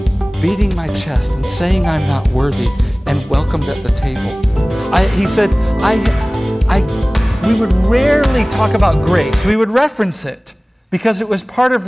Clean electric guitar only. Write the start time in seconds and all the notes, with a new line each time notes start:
0.21 G4
0.48 B4
0.89 D5
1.16 B4
1.30 B4
1.43 B4
1.57 G4
1.71 D5
1.84 G5
1.98 G5
2.12 G4
2.39 G4
2.66 B4
3.07 D5
3.34 B4
3.48 B4
3.62 B4
3.75 G4
3.88 D5
4.02 G5
4.16 G5
4.29 G4
4.57 A4
4.84 C5
5.25 E5
5.52 C5
5.66 C5
5.80 D5
5.93 A4
6.07 E5
6.21 A5
6.34 A5
6.48 A4
6.75 A4
7.03 C5
7.44 E5
7.71 C5
7.84 C5
7.98 D5
8.12 A4
8.25 E5
8.39 A5
8.53 G5
8.66 G4
8.93 G4
9.21 B4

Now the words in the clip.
beating my chest and saying I'm not worthy and welcomed at the table. I, he said, I, I, we would rarely talk about grace, we would reference it because it was part of